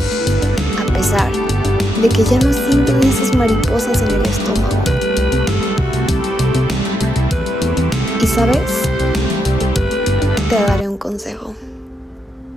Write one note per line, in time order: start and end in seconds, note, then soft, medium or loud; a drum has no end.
0.00 10.81 G3 medium
0.00 10.81 A3 medium
0.00 4.82 B3 medium
0.00 4.82 D4 medium
0.00 2.39 A4 medium
0.00 0.59 B4 loud
0.12 0.26 A3 medium
0.12 closed hi-hat soft
0.27 0.39 G1 medium
0.27 0.37 B3 medium
0.27 closed hi-hat medium
0.42 0.54 G1 medium
0.42 0.52 D4 loud
0.42 closed hi-hat soft
0.57 0.69 D2 loud
0.57 0.68 G3 loud
0.57 0.90 A4 loud
0.57 snare loud
0.57 closed hi-hat medium
0.72 0.87 A3 medium
0.72 closed hi-hat soft
0.88 1.00 G1 medium
0.88 0.98 B3 medium
0.88 1.21 F#4 medium
0.88 kick loud
1.03 1.15 G1 medium
1.03 1.18 D4 medium
1.03 closed hi-hat soft
1.18 1.31 G1 loud
1.18 1.29 G3 loud
1.18 2.11 G4 medium
1.18 kick loud
1.18 closed hi-hat medium
1.34 1.48 A3 medium
1.34 closed hi-hat soft
1.49 1.61 G1 loud
1.49 1.60 B3 medium
1.49 closed hi-hat medium
1.64 1.77 G1 medium
1.64 1.75 D4 medium
1.64 closed hi-hat soft
1.80 1.92 G1 loud
1.80 1.90 G3 loud
1.80 snare loud
1.80 closed hi-hat medium
1.95 2.10 A3 medium
1.95 closed hi-hat soft
2.10 2.23 G1 medium
2.10 2.21 B3 medium
2.10 closed hi-hat medium
2.26 2.38 G1 medium
2.26 2.40 D4 medium
2.26 closed hi-hat soft
2.41 2.53 B1 loud
2.41 2.51 G3 loud
2.41 4.84 G4 medium
2.41 3.05 B4 loud
2.41 kick loud
2.41 closed hi-hat medium
2.56 2.71 A3 medium
2.56 closed hi-hat soft
2.72 2.84 B1 medium
2.72 2.82 B3 medium
2.72 closed hi-hat medium
2.87 2.99 B1 medium
2.87 2.97 D4 loud
2.87 closed hi-hat soft
3.02 3.14 G1 loud
3.02 3.13 G3 loud
3.02 3.65 A4 medium
3.02 snare loud
3.02 closed hi-hat medium
3.17 3.32 A3 medium
3.17 closed hi-hat soft
3.33 3.45 G1 medium
3.33 3.43 B3 medium
3.33 kick loud
3.48 3.60 G1 medium
3.48 3.63 D4 medium
3.48 closed hi-hat soft
3.63 3.76 G1 loud
3.63 3.74 G3 loud
3.63 4.56 B4 loud
3.63 kick loud
3.63 closed hi-hat medium
3.79 3.93 A3 medium
3.79 closed hi-hat soft
3.94 4.06 G1 medium
3.94 4.04 B3 medium
3.94 kick medium
3.94 closed hi-hat medium
4.09 4.22 G1 medium
4.09 4.20 D4 loud
4.09 closed hi-hat soft
4.25 4.37 G1 loud
4.25 4.35 G3 medium
4.25 snare loud
4.25 closed hi-hat medium
4.40 4.55 A3 medium
4.40 closed hi-hat soft
4.55 4.67 G1 medium
4.55 4.66 B3 medium
4.55 closed hi-hat medium
4.71 4.83 G1 medium
4.71 4.85 D4 medium
4.71 closed hi-hat soft
4.86 4.98 C2 loud
4.86 4.96 E3 loud
4.86 9.72 C4 medium
4.86 9.72 E4 medium
4.86 7.29 A4 medium
4.86 5.49 B4 loud
4.86 kick loud
4.86 closed hi-hat medium
5.01 5.16 G3 medium
5.01 closed hi-hat soft
5.17 5.29 C2 medium
5.17 5.27 A3 medium
5.17 closed hi-hat medium
5.32 5.44 C2 medium
5.32 5.42 C4 loud
5.32 closed hi-hat soft
5.47 5.59 G1 loud
5.47 5.58 E3 loud
5.47 5.79 A4 loud
5.47 snare loud
5.47 closed hi-hat medium
5.63 5.77 G3 medium
5.63 closed hi-hat soft
5.78 5.90 C2 medium
5.78 5.88 A3 medium
5.78 6.10 F#4 medium
5.78 kick loud
5.93 6.05 C2 medium
5.93 6.08 C4 medium
5.93 closed hi-hat soft
6.08 6.21 C2 loud
6.08 6.19 E3 loud
6.08 7.00 G4 medium
6.08 kick loud
6.08 closed hi-hat medium
6.24 6.39 G3 medium
6.24 closed hi-hat soft
6.39 6.51 C2 loud
6.39 6.50 A3 medium
6.39 closed hi-hat medium
6.54 6.66 C2 medium
6.54 6.65 C4 loud
6.54 closed hi-hat soft
6.70 6.82 C2 loud
6.70 6.80 E3 loud
6.70 snare loud
6.70 closed hi-hat medium
6.85 7.00 G3 medium
6.85 closed hi-hat soft
7.00 7.12 C2 medium
7.00 7.11 A3 medium
7.00 closed hi-hat medium
7.16 7.28 C2 medium
7.16 7.30 C4 medium
7.16 closed hi-hat soft
7.31 7.43 E2 loud
7.31 7.41 E3 medium
7.31 9.73 G4 medium
7.31 7.94 B4 loud
7.31 kick loud
7.31 closed hi-hat medium
7.46 7.61 G3 medium
7.46 closed hi-hat soft
7.61 7.73 E2 medium
7.61 7.72 A3 medium
7.61 closed hi-hat medium
7.77 7.89 E2 medium
7.77 7.87 C4 loud
7.77 closed hi-hat soft
7.92 8.04 C2 loud
7.92 8.03 E3 loud
7.92 8.55 A4 medium
7.92 snare loud
7.92 closed hi-hat medium
8.08 8.22 G3 medium
8.08 closed hi-hat soft
8.23 8.35 C2 loud
8.23 8.33 A3 medium
8.23 kick loud
8.23 closed hi-hat soft
8.38 8.50 C2 medium
8.38 8.53 C4 medium
8.38 closed hi-hat soft
8.53 8.65 C2 loud
8.53 8.64 E3 loud
8.53 9.46 C5 loud
8.53 kick loud
8.53 closed hi-hat medium
8.69 8.83 G3 medium
8.69 closed hi-hat soft
8.84 8.96 C2 medium
8.84 8.95 G4 medium
8.84 kick medium
8.84 closed hi-hat medium
9.00 9.11 C2 medium
9.00 9.10 G3 medium
9.00 closed hi-hat soft
9.15 9.27 C2 loud
9.15 9.25 A3 loud
9.15 snare loud
9.15 closed hi-hat medium
9.30 9.40 E3 loud
9.30 closed hi-hat soft
9.45 9.57 C2 loud
9.45 9.56 G4 medium
9.45 closed hi-hat medium
9.60 9.73 C2 medium
9.60 9.67 A4 medium
9.60 closed hi-hat soft
9.76 9.88 G1 loud
9.76 9.86 G3 loud
9.76 10.81 B3 medium
9.76 10.81 D4 medium
9.76 10.81 A4 medium
9.76 10.38 B4 loud
9.76 kick loud
9.76 closed hi-hat medium
9.91 10.06 A3 medium
9.91 closed hi-hat soft
10.06 10.19 G1 medium
10.06 10.17 B3 medium
10.06 closed hi-hat medium
10.22 10.34 G1 medium
10.22 10.32 D4 loud
10.22 closed hi-hat soft
10.37 10.49 D2 loud
10.37 10.47 G3 loud
10.37 10.67 A4 loud
10.37 snare loud
10.37 closed hi-hat medium
10.53 10.67 A3 medium
10.53 closed hi-hat soft
10.67 10.80 G1 medium
10.67 10.78 B3 medium
10.67 10.81 F#4 medium
10.67 kick loud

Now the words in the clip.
A pesar de que ya no sienten esas mariposas en el estómago. Y sabes, te daré un consejo.